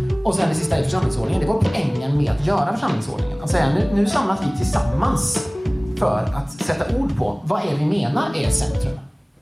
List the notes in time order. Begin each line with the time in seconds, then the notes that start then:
Already playing: F#4
0.09 G4, kick, closed hi-hat, low conga, shaker
0.29 high conga, shaker
0.40 snare, closed hi-hat, shaker
0.60 A4, shaker
0.70 E1, closed hi-hat, high conga, low conga, shaker
0.91 F#4, shaker
1.02 A1 G4, kick, closed hi-hat, shaker
1.21 snare, shaker
1.32 G3 B3 C4 D4 A4, kick, closed hi-hat, shaker
1.53 shaker
1.63 B4, snare, closed hi-hat, shaker
1.83 shaker
1.90 B4
1.94 A4, closed hi-hat, low conga, shaker
2.14 B1, shaker
2.25 A1, kick, closed hi-hat, shaker
2.45 high conga, shaker
2.56 closed hi-hat, low conga, shaker
2.76 high conga, shaker
2.88 snare, closed hi-hat, shaker
3.08 shaker
3.18 B4, kick, closed hi-hat, high conga, low conga, shaker
3.38 shaker
3.49 A1 G3 C4 D4 B4 C5, kick, closed hi-hat, shaker
3.68 shaker
3.80 D5, kick, closed hi-hat, shaker
4.00 shaker
4.06 F#5
4.11 E5, snare, closed hi-hat, shaker
4.31 shaker
4.42 G3 B3 C4 D4 F#5, closed hi-hat, low conga, shaker
4.62 G1, kick, shaker
4.73 C2 D5, kick, closed hi-hat, shaker
4.93 C5, high conga, shaker
5.03 B4, kick, closed hi-hat, low conga, shaker
5.23 high conga, shaker
5.35 A4, snare, closed hi-hat, shaker
5.55 F#4, shaker
5.65 B1 E3 A3 C#4 D4, kick, closed hi-hat, high conga, low conga, shaker
5.86 shaker
5.97 B1, closed hi-hat, shaker
6.16 shaker
6.27 kick, closed hi-hat, shaker
6.48 shaker
6.59 snare, closed hi-hat, shaker
6.78 shaker
6.89 kick, closed hi-hat, low conga, shaker
7.09 A1, closed hi-hat, shaker
8.12 E3 A3 B3 D4 G#4
8.44 B1 A4, kick, closed hi-hat, shaker
8.63 shaker
8.71 C#5, kick, closed hi-hat
8.76 B4, shaker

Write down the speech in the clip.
Och sen det sista är församlingsordningen. Det var poängen med att göra församlingsordningen. Att säga nu, nu samlas vi tillsammans för att sätta ord på vad är vi menar är centrum.